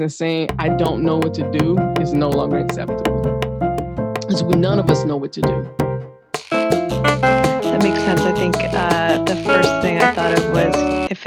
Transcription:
0.49 C2, high bongo, high conga
0.67 F3 F4 F5, high conga
0.86 high bongo, high conga
1.04 G2 A#3 A#4 C5, high conga
1.22 high bongo, high conga
1.40 A#3 A#4 C5, high conga
1.59 C2, high bongo, low bongo, high conga
1.77 F3 F4 F5, high conga
1.96 F3 F4 F5, high bongo, high conga
2.15 high bongo, high conga
2.32 A3 A4 C5, high bongo, high conga
2.51 C2 F3 F4 F5, high conga
2.69 high bongo, high conga
2.87 A#1 A3 A4 C5, high bongo, high conga
3.05 C2 A3 A4 C5, high bongo, low bongo, high conga
3.24 A3 A4 C5, high bongo, high conga
3.42 high bongo, high conga
3.61 F3 F4 F5, high conga
3.78 high bongo, high conga
3.97 A2 A3 A4 C5, high conga
4.16 high bongo, high conga
4.33 A3 A4 C5, high conga
4.51 C2, high bongo, low bongo, high conga
4.69 E3 E4 E5, high conga
4.87 C2 G4 A#4 C5, high bongo, high conga
5.43 C2 G4 A#4 C5, high bongo, high conga
5.79 C2 G4 A#4 C5, high bongo, high conga
6.34 high bongo, high conga, long guiro, maracas
6.51 A3 E4 A4 C5, high conga, maracas
6.70 F3 F4 F5, high bongo, high conga, short guiro, maracas
6.89 C2 A3 A4 C5, high conga, short guiro, maracas
7.04 D4, high conga, long guiro, maracas
7.08 high bongo
7.23 C4, high conga, maracas
7.28 A3 A4 C5
7.43 E2, high bongo, low bongo, high conga, short guiro, maracas
7.60 E3 G#3, short guiro, maracas
7.64 E4 E5
7.80 E3 E4 E5, high bongo, high conga, long guiro, maracas
7.98 high bongo, high conga, maracas
8.17 G#3 G#4 B4, high bongo, high conga, short guiro, maracas
8.35 B1, high conga, short guiro, maracas
8.53 E3 E4 E5, high bongo, high conga, long guiro, maracas
8.72 G#3 G#4 B4, high bongo, high conga, maracas
8.90 A1, high bongo, low bongo, high conga, short guiro, maracas
9.09 E3 E4 E5, high bongo, short guiro, maracas
9.27 high bongo, high conga, long guiro, maracas
9.45 G#3 C#4 G#4 A4, high conga, maracas
9.63 E3 E4 E5, high bongo, high conga, short guiro, maracas
9.81 E2 A3 G#4 A4, high conga, short guiro, maracas
10.00 B3, high bongo, high conga, long guiro, maracas
10.18 A3 G#4 A4, high conga, maracas
10.36 D2, high bongo, low bongo, high conga, short guiro, maracas
10.54 D3 F#3 D4 D5, high conga, short guiro, maracas
10.73 D3 D4 D5, high bongo, high conga, long guiro, maracas
10.90 high bongo, high conga, maracas

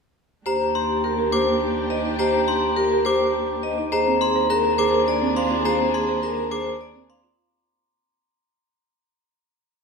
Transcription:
0.46 D#2 D4 G4 C5 A#5
0.75 G4 C6
1.04 G4 A#4
1.19 A#4
1.32 G4 C5 D6
1.90 C5 D#5
2.05 D#4
2.19 G4 C5 A#5
2.48 G4 C6
2.76 G4 A#4
2.92 A#4
3.05 G4 C5 D6
3.63 C5 D#5
3.78 D#4
3.92 D#2 D4 G#4 C5 A#5
4.07 C4
4.21 G#4 C6
4.36 C5
4.50 G#4 A#4 A#5
4.65 A#4
4.78 G#4 C5 D6
4.93 A#4
5.08 D5
5.22 C4
5.36 C5 F5 C6
5.51 F4
5.65 G#4 C5 A#5
5.80 C4
5.94 G#4 C6
6.09 C5
6.22 G#4 A#4 A#5
6.38 A#4
6.51 G#4 C5 D6
6.66 A#4
6.81 D5
6.95 C4
7.09 C5 F5 C6
7.24 F4

